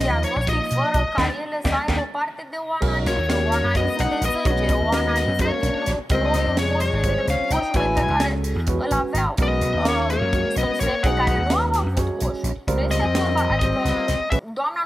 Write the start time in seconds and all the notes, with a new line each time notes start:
Already playing: A#1 D#5
0.00 F3 A#3 D#4 F4
0.13 D#2
0.23 C#5, closed hi-hat
0.36 A#1 C#5
0.47 F3 A#3 D#4 F4 D#5, kick, closed hi-hat
0.71 B2, closed hi-hat
0.94 B1, kick, closed hi-hat
1.08 muted slap bass stroke
1.17 D#2 A#3 D4 D#4 D5 D#5 G5, kick, snare
1.64 D#2 A#3 D4 D#4 D5 D#5 G5, kick, snare
1.88 D#2 A#3 D4 D#4 D5 D#5 G5, kick, snare
2.80 B1 G#3 C#4 F#4 A#4, kick, crash
3.06 B1 A#3 C#5, snare, closed hi-hat
3.18 D#2
3.28 G#3 A#3 C#4 F#4 A#4 C#5, snare, closed hi-hat
3.52 snare, closed hi-hat
3.65 F#2
3.75 G#3 B3 C#4 F#4 A#4 D#5, kick, closed hi-hat
3.99 B1 F#5, snare, closed hi-hat
4.04 D#4
4.11 muted slap bass stroke
4.21 A#1, closed hi-hat
4.25 B3 D#5
4.34 muted slap bass stroke
4.45 B1 G#3 C#4 F#4 C#5 D#5, kick, closed hi-hat
4.50 B3
4.69 B1, kick, closed hi-hat
4.80 D#2
4.92 G#3 C#4 F#4 A#4 D#5, snare, closed hi-hat
4.96 B3
5.16 snare, closed hi-hat
5.28 F#2
5.39 G#3 A#3 C#4 F#4 A#4 C#5, kick, closed hi-hat
5.63 B1, closed hi-hat
5.74 muted slap bass stroke
5.86 A#1, snare, closed hi-hat
5.98 muted slap bass stroke
6.10 C#2 G3 C4 F4 A#4 D#5, kick, closed hi-hat
6.34 C#2, snare, closed hi-hat
6.46 F2
6.57 C3 G3 G#3 F4 C#5, snare, closed hi-hat
6.80 G#3 C#5, closed hi-hat
6.93 G#1
7.04 G3 C4 F4 C5, kick, closed hi-hat
7.27 C#2 C#4 F5, snare, closed hi-hat
7.40 muted slap bass stroke
7.50 C2 D#4 G5, closed hi-hat
7.62 muted slap bass stroke
7.74 A1 G#3 C#4 E4 F#4 B4 G#5, kick, closed hi-hat
7.97 A1, kick, closed hi-hat
8.09 C#2
8.20 C#4 F#4 G#4 A4, snare, closed hi-hat
8.44 closed hi-hat
8.56 E2
8.67 G#3 C#4 F#4 B4, kick, closed hi-hat
8.91 A1, closed hi-hat
9.03 muted slap bass stroke
9.14 G#1, closed hi-hat
9.28 muted slap bass stroke
9.37 B1 G#3 B3 C#4 F#4 A#4, kick, closed hi-hat
9.42 D#5
9.61 B1, closed hi-hat
9.74 D#2
9.85 G#3 A#3 C#4 F#4 A#4 C#5, snare, closed hi-hat
10.10 A#3 C#5, closed hi-hat
10.21 F#2
10.33 G#3 C#4 F#4 A#4, kick, closed hi-hat
10.56 B1 B3 D#5, closed hi-hat
10.68 muted slap bass stroke
10.80 A#1 A#3 C#5, closed hi-hat
10.93 muted slap bass stroke
11.03 B1 G#3 C#4 D#4 F#4 G#4 F#5, kick, closed hi-hat
11.27 B1, kick, closed hi-hat
11.39 D#2
11.50 G#3 C#4 F#4 B4, snare, closed hi-hat
11.74 snare, closed hi-hat
11.86 F#2
11.96 G#3 C#4 F#4 C#5, kick, snare, closed hi-hat
12.21 B1, closed hi-hat
12.33 muted slap bass stroke
12.43 A#1, closed hi-hat
12.56 muted slap bass stroke
12.67 C#2 G3 C4 F4 A#4, kick, closed hi-hat
12.90 C#2 C4 D#5, snare, closed hi-hat
13.03 F2
13.14 G3 C4 F4 A#4, snare, closed hi-hat
13.38 closed hi-hat
13.50 G#1
13.59 G3 C4 D#5, kick, closed hi-hat
13.64 F4 C5
13.85 C#2, snare, closed hi-hat
13.96 muted slap bass stroke
14.08 C2, snare, closed hi-hat
14.19 muted slap bass stroke
14.30 A1 G#3 C#4 F#4 B4 E5, kick, closed hi-hat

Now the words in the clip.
diagnostic fără ca ele să aibă parte de o analiză, o analiză de sânge, o analiză din uh, puroiul coșuri, coșului pe care îl aveau. Um, sunt fete care nu au avut coșuri. Nu este vorba, adică doamna